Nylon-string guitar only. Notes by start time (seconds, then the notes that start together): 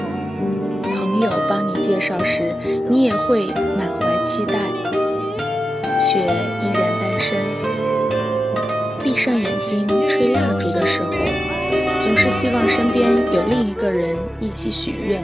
Already playing: D3 G3 B3 D4
0.38 B2 G3 D4
0.83 G3 D4
1.29 D#3
1.74 A#3 D#4 G4
2.19 A#2
2.64 A#3 D#4 G4
3.11 D#3
3.55 A#3 D#4 G4
4.00 A#2
4.46 A#3 D#4 G4
4.91 A#3 D#4 G4
5.37 D3
5.83 A3 D4 F4
6.28 A2
6.73 A3 F4
7.17 D3
7.62 A3 D4 F4
8.08 A2
8.52 D3 A3 F4
8.98 A3 D4 F4
9.43 C3
9.88 C4 D#4 G4
10.34 G2
10.79 C4 D#4 G4
11.24 C3
11.69 C4 D#4 G4
12.15 G2
12.60 C4 D#4 G4
13.04 C4 D#4 G4
13.49 D3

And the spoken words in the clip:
朋友帮你介绍时，你也会满怀期待，却依然单身。闭上眼睛吹蜡烛的时候，总是希望身边有另一个人一起许愿。